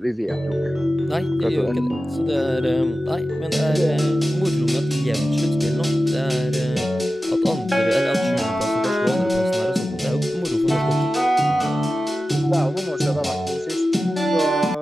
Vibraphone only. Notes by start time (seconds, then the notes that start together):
0.29 A4
0.52 F#4
0.75 E4
0.99 F#4
1.21 E4
1.45 F#4
1.68 B3
1.90 C#4
2.14 E4
2.36 F#4
2.60 E4
2.83 F#4
3.06 F#4
3.29 A4
3.52 A4
3.76 F#4
3.99 E4
4.22 F#4
4.45 E4
4.68 F#4
4.91 C#4
5.14 D4
5.38 E4
5.61 F#4
5.84 E4
6.06 F#4
6.30 F#4
6.53 A4
6.76 A4
7.00 F#4
7.23 E4
7.69 E4
7.91 F#4
8.15 B3
8.38 C#4
8.61 E4
8.85 F#4
9.07 E4
9.30 F#4
9.53 F#4
9.77 A4
10.00 A4
10.23 F#4
10.46 E4
10.69 F#4
10.92 E4
11.15 F#4
11.39 C#4
11.62 D4
11.85 E4
12.08 F#4
12.31 E4
12.54 F#4
12.77 F#4
13.00 A4
13.24 A4
13.48 F#4
13.71 E4
13.94 F#4
14.17 E4
14.40 F#4
14.63 B3